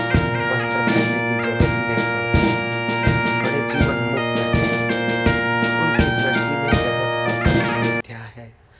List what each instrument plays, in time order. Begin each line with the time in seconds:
Already playing: bagpipes A#2 A#3 A#4
0.11 bagpipes C5, concert bass drum, snare
0.15 bagpipes A#4
0.35 bagpipes C5
0.40 bagpipes A#4
0.60 bagpipes G#4
0.64 bagpipes A#4
0.69 snare
0.87 bagpipes D5, snare
1.39 bagpipes F5
1.44 bagpipes C5
1.54 bagpipes C5
1.60 bagpipes A#4, concert bass drum, snare
1.97 snare
2.34 concert bass drum, snare
2.71 snare
2.88 snare
3.03 bagpipes C5, concert bass drum, snare
3.07 bagpipes A#4
3.25 snare
3.41 bagpipes D5 F5, snare
3.70 bagpipes G5 A5
3.80 bagpipes F5, concert bass drum, snare
4.17 bagpipes D#5
4.35 snare
4.53 bagpipes D5, concert bass drum, snare
4.72 snare
4.89 bagpipes C5, snare
5.08 snare
5.26 bagpipes A#4, concert bass drum, snare
5.62 snare
5.95 bagpipes A5, concert bass drum, snare
5.99 bagpipes G5
6.18 snare
6.35 bagpipes F5, snare
6.68 bagpipes D#5 G5
6.72 concert bass drum, snare
7.26 bagpipes D5, snare
7.41 bagpipes C5 F5
7.46 concert bass drum, snare
7.61 bagpipes A#4 D5, snare
7.69 bagpipes G#4 A#4
7.75 bagpipes D#5
7.82 bagpipes D5, snare